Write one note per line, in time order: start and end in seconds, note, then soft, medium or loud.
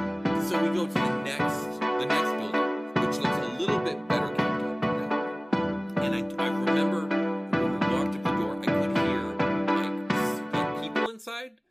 0.00 0.17 E2 loud
0.00 0.22 G3 loud
0.00 0.22 D4 medium
0.00 0.22 E4 medium
0.00 0.22 B4 loud
0.25 0.36 D2 loud
0.25 0.45 G3 medium
0.25 0.45 D4 medium
0.25 0.45 E4 medium
0.25 0.45 B4 medium
0.54 0.74 G3 medium
0.54 0.74 D4 medium
0.54 0.74 E4 medium
0.54 0.74 B4 medium
0.96 1.19 B1 loud
0.96 1.17 A3 medium
0.96 1.17 D4 medium
0.96 1.17 F#4 medium
0.96 1.17 B4 loud
1.39 1.74 A1 medium
1.39 1.78 A3 medium
1.39 1.78 D4 medium
1.39 1.78 F#4 medium
1.39 1.78 B4 medium
1.81 2.08 A3 medium
1.81 2.08 D4 medium
1.81 2.08 F#4 medium
1.81 2.08 B4 medium
2.10 2.50 A3 loud
2.10 2.50 D4 medium
2.10 2.50 F#4 medium
2.10 2.50 B4 loud
2.54 2.74 A3 medium
2.54 2.74 D4 medium
2.54 2.74 F#4 medium
2.54 2.74 B4 medium
2.96 3.08 A1 medium
2.96 3.17 A3 medium
2.96 3.17 D4 medium
2.96 3.17 F#4 medium
2.96 3.17 B4 medium
3.24 3.48 B1 loud
3.24 3.45 A3 medium
3.24 3.45 D4 medium
3.24 3.45 F#4 medium
3.24 3.46 B4 loud
3.68 3.91 A1 loud
3.68 4.07 A3 medium
3.68 4.07 D4 medium
3.68 4.07 F#4 medium
3.68 4.07 B4 medium
4.10 4.22 B1 loud
4.10 4.36 A3 medium
4.10 4.36 D4 medium
4.10 4.37 F#4 medium
4.10 4.37 B4 medium
4.38 4.74 B1 loud
4.38 4.79 A3 loud
4.38 4.79 D4 medium
4.38 4.79 F#4 medium
4.38 4.79 B4 loud
4.82 4.93 A1 medium
4.82 5.02 A3 medium
4.82 5.02 D4 medium
4.82 5.02 F#4 medium
4.82 5.02 B4 medium
5.11 5.31 A3 medium
5.11 5.31 D4 medium
5.11 5.31 F#4 medium
5.11 5.31 B4 medium
5.53 5.76 E2 loud
5.53 5.74 G3 loud
5.53 5.74 D4 medium
5.53 5.74 E4 medium
5.53 5.74 B4 loud
5.96 6.31 D2 medium
5.96 6.35 G3 medium
5.96 6.35 D4 medium
5.96 6.35 E4 medium
5.96 6.36 B4 medium
6.38 6.65 G3 medium
6.38 6.65 D4 medium
6.38 6.65 E4 medium
6.38 6.65 B4 medium
6.67 7.07 G3 medium
6.67 7.07 D4 medium
6.67 7.07 E4 medium
6.67 7.07 B4 loud
7.11 7.31 G3 medium
7.11 7.31 D4 medium
7.11 7.31 E4 medium
7.11 7.31 B4 medium
7.53 7.65 D2 loud
7.53 7.74 G3 medium
7.53 7.74 D4 medium
7.53 7.74 E4 medium
7.53 7.74 B4 medium
7.81 8.05 E2 loud
7.81 8.02 G3 loud
7.81 8.02 D4 medium
7.81 8.02 E4 medium
7.81 8.03 B4 loud
8.25 8.49 D2 medium
8.25 8.64 G3 medium
8.25 8.64 D4 medium
8.25 8.64 E4 medium
8.25 8.64 B4 medium
8.67 8.80 F#2 loud
8.67 8.94 G3 medium
8.67 8.94 D4 medium
8.67 8.94 E4 medium
8.67 8.94 B4 medium
8.95 9.32 E2 loud
8.95 9.36 G3 loud
8.95 9.36 D4 medium
8.95 9.36 E4 medium
8.95 9.36 B4 loud
9.39 9.51 D2 medium
9.39 9.59 G3 medium
9.39 9.59 D4 medium
9.39 9.59 E4 medium
9.39 9.60 B4 medium
9.68 9.88 G3 medium
9.68 9.88 D4 medium
9.68 9.88 E4 medium
9.68 9.88 B4 medium
10.10 10.34 B1 loud
10.10 10.31 A3 medium
10.10 10.31 D4 medium
10.10 10.31 F#4 medium
10.10 10.31 B4 loud
10.53 10.88 A1 loud
10.53 10.92 A3 medium
10.53 10.92 D4 medium
10.53 10.93 F#4 medium
10.53 10.93 B4 medium
10.95 11.06 A3 medium
10.95 11.06 D4 medium
10.95 11.06 F#4 medium
10.95 11.06 B4 medium